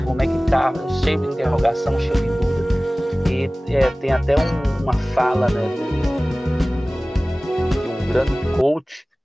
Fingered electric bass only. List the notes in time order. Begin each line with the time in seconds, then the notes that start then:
Already playing: C#2
0.20 F1
0.48 F#1
0.89 F#1
1.03 F#2
1.45 D#2
1.87 C#2
2.15 G#1
2.42 F1
2.70 F#1
3.12 F#1
3.26 F#2
3.68 A#1
4.10 C#2
4.37 A#1
4.65 G1
4.93 G#1
5.35 G#2
5.49 G#2
5.91 C#2
6.18 D#2
6.46 D#2
6.60 B1
6.88 E1
7.16 E1
7.58 E1
8.00 F#1
8.42 E1
8.56 E2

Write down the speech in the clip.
Como é que está? Cheio de interrogação, cheio de dúvida. E é, tem até um, uma fala né, do, do, de um grande coach